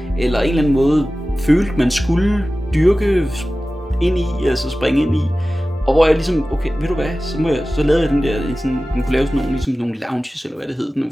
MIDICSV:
0, 0, Header, 1, 3, 480
1, 0, Start_track
1, 0, Key_signature, -1, "major"
1, 0, Tempo, 476190
1, 92, Time_signature, 4, 2, 24, 8
1, 9726, End_track
2, 0, Start_track
2, 0, Title_t, "Ambient pad"
2, 0, Program_c, 0, 92
2, 0, Note_on_c, 0, 53, 81
2, 0, Note_on_c, 0, 60, 78
2, 0, Note_on_c, 0, 64, 75
2, 0, Note_on_c, 0, 67, 77
2, 0, Note_on_c, 0, 69, 89
2, 1973, Note_off_c, 0, 60, 0
2, 1973, Note_off_c, 0, 64, 0
2, 1974, Note_off_c, 0, 53, 0
2, 1974, Note_off_c, 0, 67, 0
2, 2011, Note_on_c, 0, 58, 83
2, 2011, Note_on_c, 0, 72, 80
2, 2013, Note_on_c, 0, 65, 76
2, 2013, Note_on_c, 0, 74, 96
2, 5813, Note_off_c, 0, 58, 0
2, 5813, Note_off_c, 0, 72, 0
2, 5814, Note_off_c, 0, 74, 0
2, 5854, Note_on_c, 0, 67, 76
2, 5855, Note_on_c, 0, 53, 83
2, 5855, Note_on_c, 0, 76, 91
2, 7755, Note_off_c, 0, 76, 0
2, 7771, Note_on_c, 0, 77, 90
2, 9652, Note_off_c, 0, 69, 0
2, 9655, Note_off_c, 0, 53, 0
2, 9655, Note_off_c, 0, 67, 0
2, 9672, Note_off_c, 0, 77, 0
2, 9694, Note_on_c, 0, 72, 75
2, 9695, Note_on_c, 0, 58, 84
2, 9695, Note_on_c, 0, 69, 76
2, 9695, Note_on_c, 0, 74, 90
2, 9726, Note_off_c, 0, 58, 0
2, 9726, Note_off_c, 0, 65, 0
2, 9726, Note_off_c, 0, 69, 0
2, 9726, Note_off_c, 0, 72, 0
2, 9726, Note_off_c, 0, 74, 0
2, 9726, End_track
3, 0, Start_track
3, 0, Title_t, "808-style bass"
3, 0, Program_c, 1, 38
3, 93, Note_on_c, 1, 29, 102
3, 1252, Note_off_c, 1, 29, 0
3, 1293, Note_on_c, 1, 29, 111
3, 1984, Note_off_c, 1, 29, 0
3, 2011, Note_on_c, 1, 34, 111
3, 2703, Note_off_c, 1, 34, 0
3, 2730, Note_on_c, 1, 34, 100
3, 3890, Note_off_c, 1, 34, 0
3, 3930, Note_on_c, 1, 34, 108
3, 5091, Note_off_c, 1, 34, 0
3, 5131, Note_on_c, 1, 41, 107
3, 5823, Note_off_c, 1, 41, 0
3, 5852, Note_on_c, 1, 29, 111
3, 6543, Note_off_c, 1, 29, 0
3, 6574, Note_on_c, 1, 29, 106
3, 7534, Note_on_c, 1, 31, 101
3, 7549, Note_off_c, 1, 29, 0
3, 7761, Note_off_c, 1, 31, 0
3, 7773, Note_on_c, 1, 29, 103
3, 8932, Note_off_c, 1, 29, 0
3, 8974, Note_on_c, 1, 29, 111
3, 9664, Note_off_c, 1, 29, 0
3, 9693, Note_on_c, 1, 34, 110
3, 9726, Note_off_c, 1, 34, 0
3, 9726, End_track
0, 0, End_of_file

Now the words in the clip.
eller en eller anden måde følte, man skulle dyrke ind i, altså springe ind i. Og hvor jeg ligesom, okay, ved du hvad, så, må jeg, så lavede jeg den der, en sådan, man kunne lave sådan nogle, ligesom nogle lounges, eller hvad det hed,